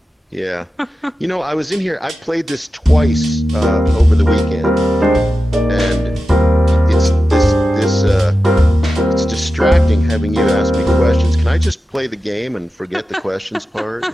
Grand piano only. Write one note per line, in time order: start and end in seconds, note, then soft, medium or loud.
3.62 3.85 G3 soft
3.62 3.85 C4 soft
3.62 3.85 F4 soft
3.62 3.85 A#4 medium
4.26 4.37 G3 medium
4.26 4.38 C4 soft
4.26 4.38 F4 soft
4.26 4.38 A#4 medium
4.64 5.00 G3 medium
4.64 5.00 C4 soft
4.64 5.00 F4 soft
4.64 5.00 A#4 medium
5.02 5.13 G#3 medium
5.02 5.13 D4 medium
5.02 5.14 G4 medium
5.02 5.14 C5 medium
5.52 6.11 A#3 soft
5.52 6.11 D#4 soft
5.52 6.12 G#4 soft
5.52 6.12 D5 soft
6.29 6.88 G3 medium
6.29 6.88 C4 soft
6.29 6.88 F4 soft
6.29 6.88 A#4 medium
6.92 7.04 G3 soft
6.92 7.04 C4 soft
6.92 7.04 F4 soft
6.92 7.05 A#4 soft
7.31 7.80 D4 medium
7.31 7.80 G4 medium
7.31 7.79 G#4 medium
7.31 7.80 C5 medium
7.82 8.05 G3 soft
7.82 8.05 C4 soft
7.82 8.05 F4 soft
7.82 8.05 A#4 soft
8.44 8.56 G3 medium
8.44 8.57 C4 medium
8.44 8.57 F4 medium
8.44 8.57 A#4 medium
8.96 9.19 G3 soft
8.96 9.19 C4 soft
8.96 9.19 F4 soft
8.96 9.20 A#4 medium
9.60 9.71 G3 medium
9.60 9.71 C4 medium
9.60 9.72 F4 medium
9.60 9.72 C5 medium
10.36 10.84 G3 soft
10.36 10.85 C4 medium
10.36 10.85 F4 soft
10.36 10.85 A#4 medium
10.87 11.10 G3 soft
10.87 11.10 C4 soft
10.87 11.10 F4 soft
10.87 11.10 A#4 medium